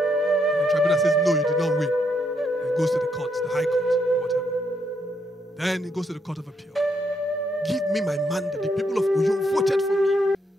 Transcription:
Already playing: A4 D5
1.44 B4
2.37 D5
2.45 B4
6.75 D5
8.55 A4
8.60 G4

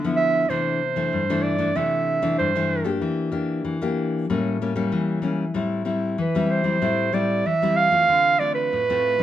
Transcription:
Already playing: D3
0.04 F3 B3 E4
0.17 E5
0.49 C3 E3 A3 D4 C5
0.96 E3 A3 D4
1.13 G2
1.30 E3 A3 D4
1.43 D5
1.58 E3 A3 D4
1.75 C3 E3 A3 D4 E5
2.22 E3 A3 D4
2.38 G2 C5
2.56 E3 A3 D4
2.84 A#3 D4 G4
3.02 E3
3.32 A#3 D4 G4
3.65 E3
3.82 A#3 D4 G4
4.30 A2 G3 A#3 C#4
4.62 G3 A#3 C#4
4.76 G3 A#3 C#4
4.92 E3
5.22 G3 A#3 C#4
5.54 A2 G3 C4 E4
5.85 G3 C4 E4
6.18 E3 B4
6.35 G3 C4 E4
6.51 C5
6.64 G3 C4 E4
6.82 A2 G3 C4 E4
7.13 G3 C4 E4 D5
7.46 E3 E5
7.62 G3 C4 E4
7.77 F5
7.91 A3 C4 F4
8.09 D3
8.39 A3 C4 F4 D5
8.55 B4
8.73 A2
8.90 A3 C4 F4
9.18 F3 B3

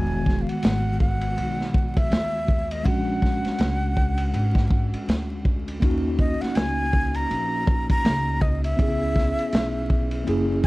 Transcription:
Already playing: E1 D#3 G#3 B3 F#4 G#5
0.26 kick, snare
0.41 F5
0.49 F#5, muted upright bass stroke, ride
0.63 G#1, snare, hi-hat pedal, ride
1.00 F#5, kick
1.21 ride
1.37 B1, ride
1.61 snare
1.74 kick
1.88 F#5
1.97 E5, kick, ride
2.11 D#2, snare, hi-hat pedal, ride
2.48 kick
2.71 D#5, ride
2.83 A#1 G#3 C#4 D4 F#5, kick, ride
2.88 F#4
3.22 kick, snare
3.44 muted upright bass stroke, snare, ride
3.58 C#2, snare, hi-hat pedal, ride
3.97 kick
4.18 ride
4.34 G#1, ride
4.55 kick, snare
4.71 kick
4.93 muted upright bass stroke, ride
5.08 D2, snare, hi-hat pedal, ride
5.45 kick
5.68 ride
5.80 D#2 A#3 C#4 D#4, kick, ride
5.85 F#4
6.19 D#5, kick
6.41 F#5, muted upright bass stroke, snare, ride
6.55 C#2 G#5, snare, hi-hat pedal, ride
6.93 kick
7.14 A#5, ride
7.30 A#1, ride
7.67 kick
7.90 A#5, kick, ride
8.05 C#2, snare, hi-hat pedal, ride
8.42 D#5, kick
8.64 E5, ride
8.77 C#2 B3 C#4 E4, kick, ride
8.82 G#4
9.16 kick, snare
9.38 muted upright bass stroke, ride
9.52 B1, snare, hi-hat pedal, ride
9.90 kick
10.11 ride
10.24 F#1 A#3 C#4 E4, ride
10.29 G#4
10.64 G#5, kick

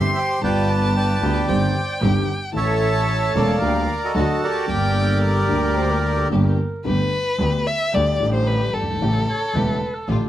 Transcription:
Already playing: G1 G2 E3 G3 C4 E4 G4 C5 E5 C6
0.17 G5
0.41 G1 G2 D3 G3 B3 F4 G4 B4 D5 G5 A5
0.70 A5
0.96 B4 D5 G5
1.22 D2 D3 G3 B3 F4 G4
1.48 G1 G2 D#3 G3 C4 D#4 G4 C5 G5
2.01 G1 G2 D#3 G3 C4 D#4 G4
2.52 A1 A2 E3 A3 C#4 E4 A4 A5
2.56 A4 C#5 E5
3.35 E1 E2 E3 A3 C#4 E4 A4 A#4 D5 F5
3.61 D2 D3 G3 A#3 D4 G4 A#5
4.05 F#4 A4 D#5
4.15 D2 D3 F#3 A3 D4 F#4 A5
4.44 G4 A#4 D5
4.66 G1 G2 D3 G3 A#3 D4 G4 G5
4.70 G4
4.90 A#4
4.96 A4
5.23 A#5
5.48 D2 D3 G3 A#3 D4 G4 A#4
5.77 C5
5.91 A#4
6.18 A4
6.30 G1 G2 D3 G3 A#3 D4 G4
6.45 A#4
6.84 G1 G2 D3 A3 B3 G4 B4
7.39 D2 D3 A3 B3 G4
7.67 E5
7.93 D2 D3 G3 A3 D4 G4 D5
8.19 A1 A2 D3 G3 A3 D4 G4
8.34 C5
8.47 B4
8.74 G1 A4
8.81 F#1
8.88 G1
8.95 G#1
9.01 A1 A2 C#3 G3 A3 C#4 E4 G4
9.29 C#5
9.55 E1 E2 C#3 G3 A3 C#4 E4 G4 B4
9.95 A4
10.08 A1 A2 D3 F3 A3 D4 F4 G4

